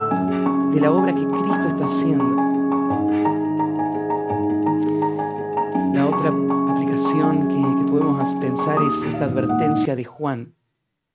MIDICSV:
0, 0, Header, 1, 2, 480
1, 0, Start_track
1, 0, Key_signature, 6, "major"
1, 0, Tempo, 695249
1, 71, Time_signature, 4, 2, 24, 8
1, 2952, Tempo, 732601
1, 3912, Tempo, 760456
1, 5832, Tempo, 709220
1, 6556, End_track
2, 0, Start_track
2, 0, Title_t, "Felt piano"
2, 0, Program_c, 0, 0
2, 0, Control_c, 0, 64, 127
2, 0, Note_on_c, 0, 38, 51
2, 0, Note_on_c, 0, 45, 49
2, 0, Note_on_c, 0, 69, 55
2, 0, Note_on_c, 0, 78, 53
2, 0, Note_on_c, 0, 88, 61
2, 70, Note_off_c, 0, 88, 0
2, 75, Note_on_c, 0, 80, 60
2, 76, Note_on_c, 0, 42, 64
2, 84, Control_c, 0, 64, 0
2, 86, Note_off_c, 0, 45, 0
2, 90, Note_off_c, 0, 38, 0
2, 90, Note_off_c, 0, 69, 0
2, 90, Note_off_c, 0, 78, 0
2, 192, Note_on_c, 0, 68, 55
2, 202, Control_c, 0, 64, 127
2, 262, Note_off_c, 0, 80, 0
2, 316, Note_on_c, 0, 49, 50
2, 317, Note_on_c, 0, 85, 72
2, 382, Note_off_c, 0, 68, 0
2, 432, Note_on_c, 0, 68, 51
2, 505, Note_off_c, 0, 85, 0
2, 563, Note_on_c, 0, 85, 51
2, 622, Note_off_c, 0, 68, 0
2, 675, Note_on_c, 0, 80, 59
2, 697, Note_off_c, 0, 49, 0
2, 748, Note_off_c, 0, 85, 0
2, 798, Note_on_c, 0, 68, 57
2, 864, Note_off_c, 0, 80, 0
2, 918, Note_on_c, 0, 85, 53
2, 985, Note_off_c, 0, 68, 0
2, 1004, Note_off_c, 0, 42, 0
2, 1024, Note_off_c, 0, 85, 0
2, 1034, Note_on_c, 0, 85, 48
2, 1036, Note_on_c, 0, 42, 56
2, 1036, Note_on_c, 0, 80, 52
2, 1057, Note_on_c, 0, 92, 42
2, 1148, Note_on_c, 0, 68, 52
2, 1224, Note_off_c, 0, 80, 0
2, 1254, Note_off_c, 0, 85, 0
2, 1264, Note_on_c, 0, 85, 59
2, 1267, Note_on_c, 0, 49, 54
2, 1340, Note_off_c, 0, 68, 0
2, 1384, Note_on_c, 0, 68, 55
2, 1458, Note_off_c, 0, 85, 0
2, 1518, Note_on_c, 0, 85, 62
2, 1578, Note_off_c, 0, 68, 0
2, 1642, Note_on_c, 0, 80, 61
2, 1651, Note_off_c, 0, 49, 0
2, 1705, Note_off_c, 0, 85, 0
2, 1753, Note_on_c, 0, 68, 50
2, 1827, Note_off_c, 0, 80, 0
2, 1876, Note_on_c, 0, 85, 56
2, 1944, Note_off_c, 0, 68, 0
2, 1965, Note_off_c, 0, 42, 0
2, 1976, Note_off_c, 0, 92, 0
2, 1993, Note_off_c, 0, 85, 0
2, 2000, Control_c, 0, 64, 0
2, 2001, Note_on_c, 0, 44, 61
2, 2005, Note_on_c, 0, 80, 53
2, 2126, Note_on_c, 0, 68, 54
2, 2137, Control_c, 0, 64, 127
2, 2191, Note_off_c, 0, 80, 0
2, 2245, Note_on_c, 0, 82, 73
2, 2246, Note_on_c, 0, 51, 50
2, 2312, Note_off_c, 0, 68, 0
2, 2380, Note_on_c, 0, 68, 45
2, 2431, Note_off_c, 0, 82, 0
2, 2481, Note_on_c, 0, 82, 57
2, 2558, Note_off_c, 0, 68, 0
2, 2615, Note_on_c, 0, 80, 54
2, 2622, Note_off_c, 0, 51, 0
2, 2668, Note_off_c, 0, 82, 0
2, 2723, Note_on_c, 0, 68, 51
2, 2795, Note_off_c, 0, 80, 0
2, 2830, Note_on_c, 0, 82, 50
2, 2910, Note_off_c, 0, 68, 0
2, 2932, Note_off_c, 0, 44, 0
2, 2966, Note_on_c, 0, 80, 50
2, 2969, Note_on_c, 0, 44, 52
2, 3023, Note_off_c, 0, 82, 0
2, 3096, Note_on_c, 0, 68, 47
2, 3148, Note_off_c, 0, 80, 0
2, 3206, Note_on_c, 0, 82, 55
2, 3208, Note_on_c, 0, 51, 45
2, 3273, Note_off_c, 0, 68, 0
2, 3333, Note_on_c, 0, 68, 49
2, 3389, Note_off_c, 0, 82, 0
2, 3439, Note_on_c, 0, 82, 55
2, 3513, Note_off_c, 0, 68, 0
2, 3549, Note_on_c, 0, 80, 51
2, 3583, Note_off_c, 0, 51, 0
2, 3627, Note_off_c, 0, 82, 0
2, 3675, Note_on_c, 0, 68, 44
2, 3742, Note_off_c, 0, 80, 0
2, 3799, Note_on_c, 0, 82, 51
2, 3867, Note_off_c, 0, 68, 0
2, 3895, Note_off_c, 0, 44, 0
2, 3916, Note_on_c, 0, 42, 49
2, 3916, Note_on_c, 0, 80, 49
2, 3917, Note_off_c, 0, 82, 0
2, 3923, Control_c, 0, 64, 0
2, 4024, Control_c, 0, 64, 127
2, 4038, Note_on_c, 0, 68, 44
2, 4106, Note_off_c, 0, 80, 0
2, 4150, Note_on_c, 0, 49, 40
2, 4154, Note_on_c, 0, 85, 64
2, 4229, Note_off_c, 0, 68, 0
2, 4271, Note_on_c, 0, 68, 45
2, 4347, Note_off_c, 0, 85, 0
2, 4393, Note_on_c, 0, 85, 45
2, 4466, Note_off_c, 0, 68, 0
2, 4512, Note_on_c, 0, 80, 47
2, 4539, Note_off_c, 0, 49, 0
2, 4587, Note_off_c, 0, 85, 0
2, 4623, Note_on_c, 0, 68, 46
2, 4706, Note_off_c, 0, 80, 0
2, 4739, Note_on_c, 0, 85, 48
2, 4821, Note_off_c, 0, 68, 0
2, 4843, Note_off_c, 0, 42, 0
2, 4853, Note_on_c, 0, 42, 51
2, 4855, Note_on_c, 0, 80, 51
2, 4940, Note_off_c, 0, 85, 0
2, 4982, Note_on_c, 0, 68, 44
2, 5058, Note_off_c, 0, 80, 0
2, 5104, Note_on_c, 0, 49, 43
2, 5105, Note_on_c, 0, 85, 50
2, 5183, Note_off_c, 0, 68, 0
2, 5228, Note_on_c, 0, 68, 47
2, 5305, Note_off_c, 0, 85, 0
2, 5345, Note_on_c, 0, 85, 50
2, 5426, Note_off_c, 0, 68, 0
2, 5468, Note_on_c, 0, 80, 46
2, 5496, Note_off_c, 0, 49, 0
2, 5544, Note_off_c, 0, 85, 0
2, 5595, Note_on_c, 0, 68, 43
2, 5666, Note_off_c, 0, 80, 0
2, 5709, Note_on_c, 0, 85, 50
2, 5785, Note_off_c, 0, 68, 0
2, 5797, Note_off_c, 0, 42, 0
2, 5821, Note_on_c, 0, 39, 44
2, 5823, Note_on_c, 0, 87, 52
2, 5829, Note_off_c, 0, 85, 0
2, 5846, Control_c, 0, 64, 0
2, 5973, Control_c, 0, 64, 127
2, 5986, Note_on_c, 0, 46, 36
2, 6071, Note_on_c, 0, 77, 36
2, 6160, Note_on_c, 0, 44, 35
2, 6215, Note_off_c, 0, 87, 0
2, 6248, Note_off_c, 0, 46, 0
2, 6307, Note_on_c, 0, 46, 36
2, 6312, Note_on_c, 0, 78, 42
2, 6318, Note_off_c, 0, 44, 0
2, 6457, Note_off_c, 0, 77, 0
2, 6459, Note_on_c, 0, 63, 38
2, 6556, Note_off_c, 0, 39, 0
2, 6556, Note_off_c, 0, 46, 0
2, 6556, Note_off_c, 0, 63, 0
2, 6556, Note_off_c, 0, 78, 0
2, 6556, End_track
0, 0, End_of_file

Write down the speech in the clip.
de la obra que Cristo está haciendo. La otra aplicación que, podemos pensar es esta advertencia de Juan,